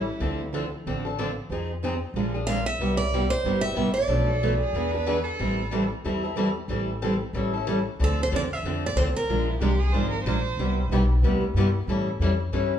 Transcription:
Already playing: E4
0.20 D2 D3 F3 C4 D4 A4
0.54 D3 F3 C4 D4 A4
0.86 A1 D3 F3 C4 D4 A4
1.05 C4 D4 A4
1.19 D3 F3 C4 D4 A4
1.50 F2 F3 C4 D#4 G#4
1.84 F3 C4 D#4 G#4
2.14 A#1 D3 F3 G#3 A#3 D4 F4 G#4 A#4
2.34 A#3 D4 G#4
2.47 D3 F3 G#3 A#3 D4 F4 G#4 A#4 F5
2.66 E5
2.79 C2 C3 G3 B3 E4 G4
2.97 D5
3.14 C3 G3 B3 E4 G4
3.30 C5
3.44 G1 C3 G3 B3 E4 G4
3.61 B3 E4 G4 E5
3.75 A1 C3 G3 B3 E4 G4
3.94 D5
4.08 B1 B2 F3 A3 D4 A4
4.12 B4
4.27 A4
4.43 B2 F3 A3 D4 A4 B4
4.60 G#4
4.73 E2 E3 B3 D4 G#4 B4
4.92 B3 D4 G#4 B4
5.07 E3 B3 D4 G#4 B4
5.24 A4
5.39 A1 E3 G3 C4 E4 A4
5.71 E3 G3 C4 E4 A4
6.04 E2 E3 G3 C4 E4 A4
6.23 C4 E4 A4
6.37 E3 G3 C4 E4 A4
6.68 A1 E3 G3 C4 E4 A4
7.02 E3 G3 C4 E4 A4
7.33 A1 E3 G3 C#4 E4 A4
7.54 C#4 E4 A4
7.67 E3 G3 C#4 E4 A4
7.99 D2 D3 F3 C4 D4 A4
8.04 A4
8.23 C5
8.31 E2 D3 F3 C4 D4 A4
8.36 D5
8.53 E5
8.63 F2 D3 F3 C4 D4 A4
8.86 D5
8.96 D2 D3 F3 C4 D4 A4 C5
9.16 A#4
9.29 A#1 F3 G#3 D4 F4 A#4
9.43 D#4 E4
9.60 C2 F3 G#3 D4 F4 G4 A#4
9.79 G#4
9.92 G#1 F3 G#3 D4 F4 A#4 C5
10.11 A#4
10.25 A#1 F3 G#3 D4 F4 A#4 C5
10.57 C2 C3 G3 B3 E4 G4
10.89 B1 C3 G3 B3 E4 G4
11.22 D2 C3 G3 B3 E4 G4
11.54 G2 C3 G3 B3 E4
11.58 G4
11.87 A2 E3 G3 C#4 E4 A4
12.19 F2 E3 G3 C#4 E4 A4
12.52 G2 E3 G3 C#4 E4 A4

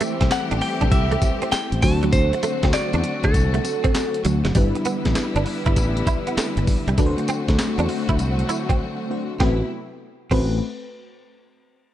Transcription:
Already playing: E3 G3 A3 C4 E4 G4 C5 E5
0.00 A3, closed hi-hat, tambourine
0.21 C2 C4, kick, snare, closed hi-hat
0.31 F#5, snare, clap, closed hi-hat, tambourine
0.51 A1 D4, closed hi-hat
0.61 G5, muted clean electric guitar stroke, open hi-hat
0.81 A1 D4, kick, closed hi-hat
0.92 C2 E5, kick, closed hi-hat, tambourine
1.11 A3, closed hi-hat
1.22 muted clean electric guitar stroke, kick, closed hi-hat, tambourine
1.42 C4, closed hi-hat
1.52 G5, muted clean electric guitar stroke, muted fingered electric bass stroke, snare, clap, closed hi-hat, tambourine
1.72 A1, closed hi-hat
1.82 D2 D3 F#3 A3 C4 D4 F#4 C5 A5, kick, open hi-hat, tambourine
2.03 F#3, closed hi-hat
2.12 C5, kick, closed hi-hat, tambourine
2.33 muted clean electric guitar stroke, closed hi-hat
2.43 A3, closed hi-hat, tambourine
2.63 D2 C4, kick, snare, closed hi-hat
2.73 D5, snare, clap, closed hi-hat, tambourine
2.93 E2 D4, closed hi-hat
3.04 muted clean electric guitar stroke, closed hi-hat
3.23 D2 D4 A4, kick, closed hi-hat
3.34 C2, kick, closed hi-hat, tambourine
3.54 A3, closed hi-hat
3.64 muted clean electric guitar stroke, closed hi-hat, tambourine
3.84 C4, kick, closed hi-hat
3.94 muted clean electric guitar stroke, snare, clap, closed hi-hat, tambourine
4.14 closed hi-hat
4.25 D2 F#3, closed hi-hat, tambourine
4.45 F#1 F#3, snare, closed hi-hat
4.55 G1 D3 E3 G3 B3 D4 E4 B4, kick, closed hi-hat, tambourine
4.75 muted clean electric guitar stroke, closed hi-hat
4.85 B3, closed hi-hat, tambourine
5.05 A1, kick, snare, closed hi-hat
5.15 snare, clap, closed hi-hat, tambourine
5.36 G1 D4, closed hi-hat
5.46 muted clean electric guitar stroke, open hi-hat
5.66 G1 E4, kick, closed hi-hat
5.76 A1, muted clean electric guitar stroke, kick, closed hi-hat, tambourine
5.97 closed hi-hat
6.07 E4, kick, closed hi-hat, tambourine
6.27 B3, closed hi-hat
6.37 A3, muted fingered electric bass stroke, snare, clap, closed hi-hat, tambourine
6.57 G1, muted clean electric guitar stroke, closed hi-hat
6.67 kick, open hi-hat, tambourine
6.87 C2 G3, closed hi-hat
6.97 D2 F#3 A3 C4 D4 F#4 B4, kick, closed hi-hat, tambourine
7.06 C5
7.18 muted clean electric guitar stroke, closed hi-hat
7.28 C4, closed hi-hat, tambourine
7.48 D2, kick, snare, closed hi-hat
7.59 snare, clap, closed hi-hat, tambourine
7.78 E2 D4, closed hi-hat
7.89 muted clean electric guitar stroke, open hi-hat
8.09 D2 E4, kick, closed hi-hat
8.19 C2, muted clean electric guitar stroke, closed hi-hat, tambourine
8.39 closed hi-hat
8.49 E4, closed hi-hat, tambourine
8.69 C4, kick, closed hi-hat
9.10 A3 D4 F#4 C5
9.40 A1 C3 F#3 A3 B3 C4 E4 F#4 B4, kick, snare
10.31 A1 A3 C4 F#4 B4, kick, crash

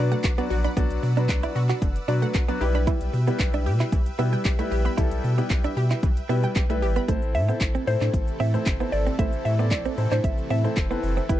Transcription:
Already playing: B2 F#3 B3 D4 F#4 B4 D5 F#5 D6
0.12 A3 F#5, closed hi-hat, shaker
0.24 B1 F#4, kick, clap, closed hi-hat, shaker
0.38 F#3 B3 D4 F#4 B4 D5, closed hi-hat, shaker
0.50 A#1 F#4, muted clean electric guitar stroke, open hi-hat, shaker
0.64 D4 B5, closed hi-hat, shaker
0.76 B1 D3 F#3 B3 D4 F#4 D5 E6, kick, closed hi-hat, shaker
0.90 B1, closed hi-hat, shaker
1.03 B2, muted clean electric guitar stroke, open hi-hat, shaker
1.17 F#3 B3 D4 F#4 B4, closed hi-hat, shaker
1.29 B1, kick, clap, closed hi-hat, shaker
1.43 E4 D5, closed hi-hat, shaker
1.56 B2 F#4, muted clean electric guitar stroke, open hi-hat, shaker
1.69 F#4, clap, closed hi-hat, shaker
1.82 F#1 D3, muted clean electric guitar stroke, kick, closed hi-hat, shaker
1.96 closed hi-hat, shaker
2.08 B2 F#3 B3 D4 F#4 B4 D5, open hi-hat, shaker
2.22 A3 F#5, closed hi-hat, shaker
2.34 B1 F#4, kick, clap, closed hi-hat, shaker
2.48 F#3 B3 D4 F#4 B4 D5, closed hi-hat, shaker
2.61 B1 G3 B3 E4 G4 B4 E5 G5 E6, muted clean electric guitar stroke, open hi-hat, shaker
2.75 D4 B5, closed hi-hat, shaker
2.87 E3 E4, kick, closed hi-hat, shaker
3.01 B1, closed hi-hat, shaker
3.14 B2, muted clean electric guitar stroke, open hi-hat, shaker
3.27 G3 B3 E4 G4 B4, closed hi-hat, shaker
3.40 B1, kick, clap, closed hi-hat, shaker
3.54 D4 E5, closed hi-hat, shaker
3.66 B2 G4, muted clean electric guitar stroke, open hi-hat, shaker
3.80 E4, clap, closed hi-hat, shaker
3.92 B1 E3, muted clean electric guitar stroke, kick, closed hi-hat, shaker
4.06 closed hi-hat, shaker
4.18 B2 G3 B3 E4 G4 B4 E5, open hi-hat, shaker
4.33 G3 G5, closed hi-hat, shaker
4.45 B1 G4, kick, clap, closed hi-hat, shaker
4.59 G3 A3 B3 E4 G4 B4 E5, closed hi-hat, shaker
4.71 A#1 G4, muted clean electric guitar stroke, open hi-hat, shaker
4.85 B3 B5, closed hi-hat, shaker
4.97 B1 E3 G3 B3 E4 G4 A4, kick, closed hi-hat, shaker
5.11 B1, closed hi-hat, shaker
5.24 B2, muted clean electric guitar stroke, open hi-hat, shaker
5.38 G3 B3 E4 G4 B4, closed hi-hat, shaker
5.50 B1, kick, clap, closed hi-hat, shaker
5.64 D4 E5, closed hi-hat, shaker
5.77 B2 G4, muted clean electric guitar stroke, open hi-hat, shaker
5.91 E4, clap, closed hi-hat, shaker
6.03 B1 E3, muted clean electric guitar stroke, kick, closed hi-hat, shaker
6.17 closed hi-hat, shaker
6.29 B2 G3 B3 E4 G4 B4 E5, open hi-hat, shaker
6.43 G3 G5, closed hi-hat, shaker
6.55 B1 G4, kick, clap, closed hi-hat, shaker
6.69 G3 A3 B3 E4 G4 B4 E5, closed hi-hat, shaker
6.82 G#1 G4, muted clean electric guitar stroke, open hi-hat, shaker
6.96 B3 B5, closed hi-hat, shaker
7.08 A1 C3 E3 A3 C4 E4 A4 C5, kick, closed hi-hat, shaker
7.22 shaker
7.35 A2 E5, muted clean electric guitar stroke, open hi-hat, shaker
7.48 B3 C4 E4 A4 C5, shaker
7.61 A1, kick, clap, closed hi-hat, shaker
7.75 C4, shaker
7.87 A2 C4 E4 A4 C5, muted clean electric guitar stroke, open hi-hat, shaker
8.01 A2 D4, clap, shaker
8.14 A1, muted clean electric guitar stroke, kick, closed hi-hat, shaker
8.28 shaker
8.40 A2 C4 E5, open hi-hat, shaker
8.54 A3 C4 E4 A4 C5, shaker
8.66 G1, kick, clap, closed hi-hat, shaker
8.80 B3 C4 E4 A4 C5, shaker
8.92 G#1 D5, muted clean electric guitar stroke, open hi-hat, shaker
9.06 C4, shaker
9.19 A1 A3 C4 E4 A4 C5 E5, kick, closed hi-hat, shaker
9.33 shaker
9.45 A2 E5, muted clean electric guitar stroke, open hi-hat, shaker
9.59 B3 C4 E4 A4 D5, shaker
9.71 A1 D5, kick, clap, closed hi-hat, shaker
9.85 C4, shaker
9.98 A2 C4 E4 A4 C5, muted clean electric guitar stroke, open hi-hat, shaker
10.11 A2 D4 C5, clap, shaker
10.24 A1 E5, muted clean electric guitar stroke, kick, closed hi-hat, shaker
10.38 shaker
10.50 A2 C4 E5, open hi-hat, shaker
10.64 A3 C4 E4 A4 C5, shaker
10.77 F1, kick, clap, closed hi-hat, shaker
10.90 B3 C4 E4 A4 B4, shaker
11.03 F#1, muted clean electric guitar stroke, open hi-hat, shaker
11.17 C4, shaker
11.29 G1 B2 G3 B3 E4 G4 B4, kick, closed hi-hat, shaker

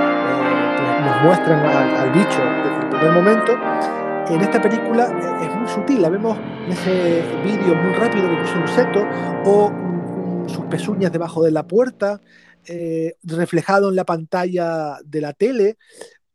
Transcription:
Already playing: A#1 A#2 F3 C4 D4 F5
0.39 A#2 F3 C4 D4 C5
0.88 F5
1.01 C2 D#3 C4 D#4 G#4
1.62 D#3 C4 D#4 C5
2.12 C5
2.26 D#3 C4 D#4 C5
2.91 D2 C3 C4 D#4 D#5
3.26 F3
3.43 C5
3.60 D#2 D#3 G3 A#3 D#4 G4
4.31 G2 D#3 G3 A#3 D#4 A#4
4.69 D#3
4.90 G4
5.06 F2 C3 F3 F4 A4
5.18 F2
5.28 F2
5.38 F2
5.48 F2
5.58 F2
5.68 F2
5.78 F2
5.88 F2
5.92 F3
5.98 F2
6.09 F2
6.19 F2
6.31 F2 A3
6.41 F2
6.52 F2
6.64 F2
6.75 A#1 A#2 D3 F3 C4 A#4, concert bass drum, crash
6.83 A#2
6.91 A#2
6.99 A#2
7.06 A#2
7.14 A#2
7.22 A#2
7.29 A#2
7.37 A#2
7.45 A#2
7.53 A#2
7.61 A#2
7.69 A#2
7.76 A#2
7.85 A#2
7.92 A#2
8.00 A#2
8.08 A#2
8.15 A#2
8.24 A#2
8.30 A#2
8.38 A#2
8.46 A#2
8.54 A#2
8.61 A#2
8.70 A#2
8.77 A#2
8.85 A#2
8.92 A#2
9.01 A#2
9.09 A#2
9.18 A#2
9.25 A#2
9.33 A#2
9.41 A#2
9.49 A#2
9.56 A#2
9.64 A#2
9.71 A#2
9.79 A#2
9.86 A#2
9.94 A#2
10.02 A#2
10.09 A#2
10.16 A#2
10.24 A#2
10.32 A#2
10.39 A#2
10.47 A#2
10.54 A#2
10.61 A#2
10.69 A#2
10.77 A#2
10.85 A#2
10.93 A#2
11.00 A#2

